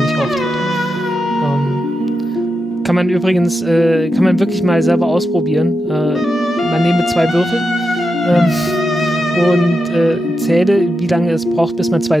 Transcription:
Already playing: steel tongue drum D#3 A#3, erhu D#5
0.25 steel tongue drum F#4, erhu B4
0.61 steel tongue drum F#3
0.95 steel tongue drum F#4, erhu B4
1.06 erhu A#4
1.31 steel tongue drum A#3
1.66 steel tongue drum F#4
1.83 steel tongue drum D4
2.00 steel tongue drum A#3
2.36 steel tongue drum F4
2.71 steel tongue drum A#3
3.07 steel tongue drum F4
3.41 steel tongue drum A#3
3.76 steel tongue drum F4
3.94 steel tongue drum D4
4.12 steel tongue drum G#3 B3
4.47 steel tongue drum G#4
4.82 steel tongue drum B3
5.17 steel tongue drum G#4
5.52 steel tongue drum B3
5.87 steel tongue drum F#4
6.05 steel tongue drum D4
6.15 erhu D#5
6.22 steel tongue drum A#3, erhu D5
6.57 steel tongue drum F4, erhu F5
6.92 steel tongue drum A#3
7.26 steel tongue drum F3, erhu F#5
7.61 steel tongue drum A#3
7.96 steel tongue drum F4, erhu F5
8.14 steel tongue drum D4
8.31 steel tongue drum D#3 A#3
8.35 erhu D#5
8.67 steel tongue drum F#4
9.01 steel tongue drum A#3
9.37 steel tongue drum F#4
9.71 steel tongue drum A#3
10.07 steel tongue drum F#4
10.24 steel tongue drum D4
10.41 steel tongue drum A#3
10.77 steel tongue drum F4
11.11 steel tongue drum A#3
11.46 steel tongue drum F4
11.80 steel tongue drum A#3

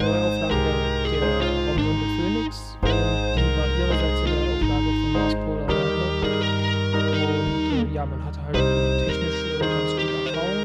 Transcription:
Already playing: upright bass G#1, grand piano G#2 G#3 D#4 C5, lead electric guitar C5
0.50 upright bass C2, grand piano G#3 D#4 G4, lead electric guitar A#4
1.05 lead electric guitar G#4
1.22 grand piano G#3 D#4 C5
1.41 lead electric guitar F4
1.75 upright bass G#1, lead electric guitar D#4
2.83 upright bass G#1, grand piano G#2 G#3 D#4 C5, lead electric guitar C5
3.36 upright bass C2, lead electric guitar A#4
3.90 grand piano G#3 D#4 C5, lead electric guitar G#4
4.27 lead electric guitar F4
4.61 upright bass G#1, lead electric guitar D#4
5.14 grand piano G#3 D#4 C5
5.68 upright bass D#2, grand piano D#3 G3 D#4 A#4, lead electric guitar G4
6.22 upright bass G2, grand piano G3 D#4 A#4, lead electric guitar G#4
6.41 lead electric guitar A#4
6.93 grand piano G3 D#4 A#4
7.13 lead electric guitar D#4
7.46 upright bass D#2
8.54 upright bass C2, grand piano C3 G3 D#4 C5, lead electric guitar C5
9.07 upright bass D#2, lead electric guitar A#4
9.61 grand piano D#3 D#4 C5, lead electric guitar G#4
9.99 lead electric guitar G4
10.26 lead electric guitar C5
10.32 upright bass C2, lead electric guitar A#4

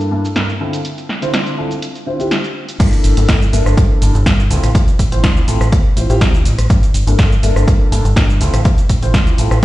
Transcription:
0.01 shaker
0.11 grand piano G2 A#3 D4 E4 A4
0.25 shaker
0.36 grand piano G2 A#3 D4 E4 A#4, snare, closed hi-hat, shaker
0.49 shaker
0.60 grand piano D3 C4 E4 F4 A4
0.73 closed hi-hat, shaker
0.85 closed hi-hat, shaker
0.98 closed hi-hat, shaker
1.09 snare
1.22 grand piano D3 C4 E4 F4 C5, closed hi-hat, shaker
1.33 grand piano D3 C4 E4 F4 D5, snare, closed hi-hat, shaker
1.47 closed hi-hat, shaker
1.58 grand piano D3 C4 E4 F4 A4
1.71 closed hi-hat, shaker
1.82 closed hi-hat, shaker
1.96 closed hi-hat, shaker
2.06 grand piano D3 C4 E4 F4 C5
2.19 grand piano D3 C4 E4 F4 G4, closed hi-hat, shaker
2.31 snare, closed hi-hat, shaker
2.44 closed hi-hat, shaker
2.69 closed hi-hat, shaker
2.79 fingered electric bass G2, grand piano A#3 D4 E4 A4, kick, closed hi-hat, crash, shaker
2.93 closed hi-hat, shaker
3.04 fingered electric bass G1, open hi-hat, shaker
3.17 fingered electric bass G1, grand piano A#3 D4 E4 A4, closed hi-hat, shaker
3.28 fingered electric bass G2, grand piano A#3 E4, kick, snare, closed hi-hat, shaker
3.42 shaker
3.53 fingered electric bass G1, grand piano A#3 D4 E4 A4, open hi-hat, shaker
3.66 fingered electric bass G1, cross-stick, shaker
3.77 fingered electric bass G2, kick, closed hi-hat, shaker
4.01 fingered electric bass G1, grand piano A#3 D4 E4 A4, open hi-hat, shaker
4.15 fingered electric bass G1, closed hi-hat, shaker
4.26 fingered electric bass G2, grand piano A#3 D4 E4 A#4, kick, snare, closed hi-hat, shaker
4.40 shaker
4.50 fingered electric bass D2, grand piano C4 E4 F4 A4, open hi-hat, shaker
4.63 fingered electric bass A1, cross-stick, closed hi-hat, shaker
4.75 fingered electric bass D2, kick, closed hi-hat, shaker
4.88 closed hi-hat, shaker
4.99 fingered electric bass A1, kick, open hi-hat, shaker
5.12 fingered electric bass A1, grand piano C4 E4 F4 C5, closed hi-hat, shaker
5.24 fingered electric bass D2, kick, snare, closed hi-hat, shaker
5.37 shaker
5.47 fingered electric bass A1, grand piano C4 E4 F4 A4, open hi-hat, shaker
5.61 fingered electric bass A1, cross-stick, shaker
5.72 fingered electric bass D2, kick, closed hi-hat, shaker
5.96 fingered electric bass A1, grand piano C4 E4 F4 C5, open hi-hat, shaker
6.09 fingered electric bass A1, grand piano C4 E4 F4 G4, closed hi-hat, shaker
6.21 fingered electric bass D2, kick, snare, closed hi-hat, shaker
6.34 shaker
6.45 fingered electric bass A1, open hi-hat, shaker
6.59 fingered electric bass A1, cross-stick, closed hi-hat, shaker
6.70 fingered electric bass G2, kick, closed hi-hat, shaker
6.83 closed hi-hat, shaker
6.94 fingered electric bass G1, open hi-hat, shaker
7.07 fingered electric bass G1, grand piano A#3 D4 E4 A4, closed hi-hat, shaker
7.19 fingered electric bass G2, grand piano A#3 D4 E4, kick, snare, closed hi-hat, shaker
7.32 shaker
7.43 fingered electric bass G1, grand piano A#3 D4 E4 A4, open hi-hat, shaker
7.56 fingered electric bass G1, cross-stick, shaker
7.67 fingered electric bass G2, kick, closed hi-hat, shaker
7.91 fingered electric bass G1, grand piano A#3 D4 E4 A4, open hi-hat, shaker
8.05 fingered electric bass G1, closed hi-hat, shaker
8.16 fingered electric bass G2, grand piano A#3 D4 E4 A#4, kick, snare, closed hi-hat, shaker
8.30 shaker
8.40 fingered electric bass D2, grand piano C4 E4 F4 A4, open hi-hat, shaker
8.53 fingered electric bass A1, cross-stick, closed hi-hat, shaker
8.65 fingered electric bass D2, kick, closed hi-hat, shaker
8.78 closed hi-hat, shaker
8.89 fingered electric bass A1, kick, open hi-hat, shaker
9.02 fingered electric bass A1, grand piano C4 E4 F4 C5, closed hi-hat, shaker
9.14 fingered electric bass D2, grand piano E4 F4, kick, snare, closed hi-hat, shaker
9.27 closed hi-hat, shaker
9.38 fingered electric bass A1, grand piano C4 E4 F4 A4, open hi-hat, shaker
9.51 fingered electric bass A1, cross-stick, shaker

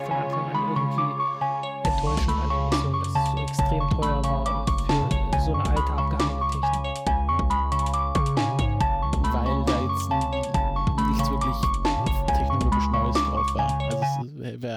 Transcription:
Already playing: string section C#3 G#3 F4 C#5, synth pluck C#5
0.11 synth pluck C#3, synth bell G#5
0.33 synth bell C#6
0.54 synth pluck G#3, synth bell B5
0.76 synth pluck C#3, synth bell C#6
0.98 synth pluck C#3, synth bell D6
1.20 synth bell C#6
1.41 synth pluck C#3, synth bell G#5
1.63 synth pluck C#5
1.85 808-style bass F#1, synth pluck C#3, synth bell A5, kick, closed hi-hat, crash
2.07 808-style bass C#2, synth bell C#6
2.17 808-style bass C#2, kick, closed hi-hat
2.28 synth pluck A3, synth bell B5, closed hi-hat
2.50 synth pluck C#3, synth bell C#6
2.72 synth pluck C#3, synth bell D6, snare, closed hi-hat
2.83 808-style bass F#2
2.94 synth bell C#6
3.04 closed hi-hat
3.15 808-style bass C#2, synth pluck C#3, synth bell A5
3.26 closed hi-hat
3.37 synth pluck C#5
3.48 closed hi-hat
3.59 808-style bass F#1, synth pluck C#3, synth bell A5, kick, closed hi-hat
3.80 synth bell C#6
3.91 808-style bass A1, kick
4.02 synth pluck A3, synth bell B5, closed hi-hat
4.24 synth pluck C#3, synth bell C#6, closed hi-hat
4.46 808-style bass G#1, synth pluck C#3, synth bell D6, closed hi-hat
4.67 808-style bass F#1, synth bell C#6, kick, closed hi-hat
4.78 closed hi-hat
4.89 synth pluck C#3, synth bell A5, snare
5.00 808-style bass C#3
5.11 808-style bass F#1, synth pluck C#5, kick, closed hi-hat
5.33 808-style bass C#2, synth pluck C#3, synth bell G#5, kick, closed hi-hat
5.54 808-style bass G#2, synth bell C#6
5.65 808-style bass C#2, kick, closed hi-hat
5.76 synth pluck G#3, synth bell B5, closed hi-hat
5.98 synth pluck C#3, synth bell C#6
6.19 synth pluck C#3, synth bell D6, snare, closed hi-hat
6.41 synth bell C#6
6.52 closed hi-hat
6.63 synth pluck C#3, synth bell G#5
6.73 closed hi-hat
6.84 synth pluck C#5
6.96 closed hi-hat
7.07 808-style bass C#2, synth pluck C#3, synth bell G#5, kick, closed hi-hat
7.28 808-style bass F2, synth bell C#6
7.39 808-style bass C#2, kick
7.50 synth pluck G#3, synth bell B5, closed hi-hat
7.72 synth pluck C#3, synth bell C#6, closed hi-hat
7.79 closed hi-hat
7.86 closed hi-hat
7.94 synth pluck C#3, synth bell D6, closed hi-hat
8.15 808-style bass C#3, synth bell C#6, kick, closed hi-hat
8.26 closed hi-hat
8.37 808-style bass G#2, synth pluck C#3, synth bell G#5, snare
8.48 808-style bass C#3
8.59 808-style bass G#2, synth pluck C#5, kick, closed hi-hat
8.81 808-style bass F#1, synth pluck C#3, synth bell A5, kick, closed hi-hat
9.02 808-style bass C#2, synth bell C#6
9.13 808-style bass C#2, kick, closed hi-hat
9.24 synth pluck A3, synth bell B5, closed hi-hat
9.46 synth pluck C#3, synth bell C#6
9.67 synth pluck C#3, synth bell D6, snare, closed hi-hat
9.78 808-style bass F#2
9.89 synth bell C#6
10.00 closed hi-hat
10.11 808-style bass C#2, synth pluck C#3, synth bell A5
10.21 closed hi-hat
10.33 synth pluck C#5
10.43 closed hi-hat
10.54 808-style bass F#1, synth pluck C#3, synth bell A5, kick, closed hi-hat
10.76 synth bell C#6
10.87 808-style bass A1, kick
10.98 synth pluck A3, synth bell B5, closed hi-hat
11.19 synth pluck C#3, synth bell C#6, closed hi-hat
11.41 808-style bass G#1, synth pluck C#3, synth bell D6, closed hi-hat
11.63 808-style bass F#1, synth bell C#6, kick, closed hi-hat
11.74 closed hi-hat
11.85 synth pluck C#3, synth bell A5, snare
11.96 808-style bass C#3
12.06 808-style bass F#1, synth pluck C#5, kick, closed hi-hat
12.28 808-style bass C#2, synth pluck C#3, synth bell G#5, kick, closed hi-hat
12.50 808-style bass G#2, synth bell C#6
12.61 808-style bass C#2, kick, closed hi-hat
12.72 synth pluck G#3, synth bell B5, closed hi-hat
12.93 synth pluck C#3, synth bell C#6
13.15 synth pluck C#3, synth bell D6, snare, closed hi-hat
13.37 synth bell C#6
13.48 closed hi-hat
13.59 synth pluck C#3, synth bell G#5
13.69 closed hi-hat
13.80 synth pluck C#5
13.91 closed hi-hat
14.02 synth pluck C#3, synth bell G#5

